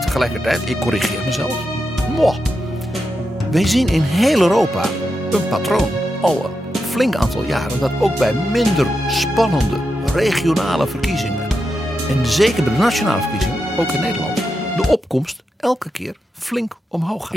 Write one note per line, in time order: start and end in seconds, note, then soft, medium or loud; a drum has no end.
0.00 0.11 A#2 soft
0.00 0.10 D3 soft
0.00 0.10 F3 soft
0.00 0.10 F5 medium
0.07 1.98 D#2 medium
0.07 kick medium
0.07 closed hi-hat medium
0.13 2.92 D#5 medium
0.30 0.77 A#2 soft
0.54 1.00 F#3 soft
0.54 closed hi-hat soft
0.79 1.26 A#2 soft
1.02 2.45 F#3 soft
1.02 snare medium
1.02 closed hi-hat medium
1.27 1.73 A#2 soft
1.50 3.37 D#3 soft
1.50 1.95 A#5 soft
1.50 closed hi-hat medium
1.74 2.22 A#2 soft
1.98 3.85 D#2 soft
1.98 2.43 F#5 medium
1.98 kick medium
1.98 closed hi-hat medium
2.23 2.69 A#2 soft
2.45 2.93 F#3 soft
2.45 2.91 D#5 soft
2.45 kick medium
2.45 closed hi-hat soft
2.70 3.17 A#2 soft
2.94 3.87 F#3 soft
2.94 3.16 C#5 soft
2.94 snare soft
3.18 3.64 A#2 soft
3.18 3.86 C#5 soft
3.40 3.88 D#3 soft
3.40 mid tom medium
3.64 3.88 A#2 soft
3.64 floor tom medium
3.88 7.18 F#2 medium
3.88 7.19 F#2 medium
3.88 7.19 C#3 medium
3.88 7.19 A#3 medium
3.88 7.19 F#4 medium
3.88 5.28 C#5 medium
3.88 kick medium
3.88 crash medium
4.36 5.30 F#3 soft
4.36 closed hi-hat medium
4.84 6.71 C#4 soft
4.84 snare medium
4.84 closed hi-hat medium
5.31 6.25 F#3 soft
5.31 6.71 C#5 medium
5.31 closed hi-hat medium
5.79 6.73 A#3 soft
5.79 kick medium
5.79 closed hi-hat medium
6.27 7.19 F#3 soft
6.27 closed hi-hat medium
6.75 7.21 A#3 soft
6.75 snare medium
6.75 closed hi-hat medium
7.21 11.47 C#2 medium
7.21 11.00 C#2 medium
7.21 11.47 C#3 medium
7.21 11.46 F4 medium
7.21 14.80 G#4 medium
7.21 7.67 D#5 medium
7.21 kick medium
7.21 closed hi-hat medium
7.70 8.64 C#3 soft
7.70 8.61 F5 medium
7.70 closed hi-hat medium
8.17 10.05 G#3 soft
8.17 closed hi-hat medium
8.65 9.59 C#3 soft
8.65 10.08 G#5 medium
8.65 snare medium
8.65 closed hi-hat medium
9.13 10.07 F3 soft
9.13 closed hi-hat medium
9.60 10.54 C#3 soft
9.60 kick medium
9.60 closed hi-hat medium
10.08 11.47 F3 soft
10.08 kick medium
10.08 closed hi-hat medium
10.56 11.48 C#3 soft
10.56 snare medium
10.56 closed hi-hat medium
11.03 11.49 G#2 medium
11.03 11.49 F5 medium
11.03 kick medium
11.03 closed hi-hat medium
11.50 14.81 D#2 medium
11.50 14.80 D#2 medium
11.50 14.93 D#3 medium
11.50 14.80 C#4 medium
11.50 kick medium
11.50 closed hi-hat medium
11.54 12.48 D#5 medium
11.99 12.91 D#3 soft
11.99 closed hi-hat medium
12.46 14.33 G#3 soft
12.46 12.96 F#5 medium
12.46 snare medium
12.46 closed hi-hat medium
12.93 13.87 D#3 soft
12.93 13.43 G#5 medium
12.93 closed hi-hat medium
13.41 14.35 F#3 medium
13.41 14.38 F#5 medium
13.41 kick medium
13.41 closed hi-hat medium
13.88 14.81 D#3 soft
13.88 closed hi-hat medium
14.36 14.83 F#3 soft
14.36 14.93 F5 medium
14.36 snare medium
14.36 closed hi-hat medium
14.83 14.93 D#2 medium
14.83 14.93 A#3 medium
14.83 14.93 F#4 medium
14.83 kick medium
14.83 closed hi-hat medium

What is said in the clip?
Tegelijkertijd, ik corrigeer mezelf. Mwah. Wij zien in heel Europa een patroon al een flink aantal jaren dat ook bij minder spannende regionale verkiezingen en zeker bij de nationale verkiezingen, ook in Nederland, de opkomst elke keer flink omhoog gaat.